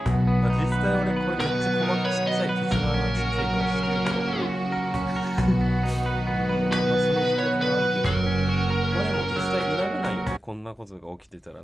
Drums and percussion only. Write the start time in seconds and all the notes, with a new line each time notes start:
0.06 cajon bass
0.95 cajon slap
1.40 cajon slap
1.85 cajon slap
2.28 cajon slap
2.72 cajon bass
3.17 cajon slap
3.61 cajon slap
4.06 cajon slap
4.51 cajon slap
4.94 cajon bass
5.38 cajon bass
6.28 cajon slap
6.72 cajon slap
7.60 cajon slap
8.04 cajon bass
8.50 cajon slap
8.94 cajon slap
9.38 cajon slap
9.61 cajon slap
9.83 cajon slap
10.05 cajon slap
10.27 cajon bass